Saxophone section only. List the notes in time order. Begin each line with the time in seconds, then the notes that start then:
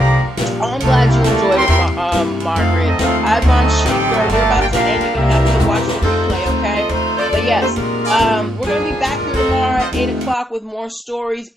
5.54 F#4
5.60 E3 A#3 C4 G4
6.03 F3 C4 D#4 A4
6.31 A3 D#4 F4 C5
6.75 C4 F4 A4 D#5
6.89 A3 D#4 F4 C5
7.18 C4 F4 A4 D5
7.62 A3 D#4 F4 C5
7.77 G#3 D4 F4 A#4
8.67 F3 A#3 D4 G#4
9.08 G#3 D4 F4 A#4
9.35 F3 C4 D#4 A4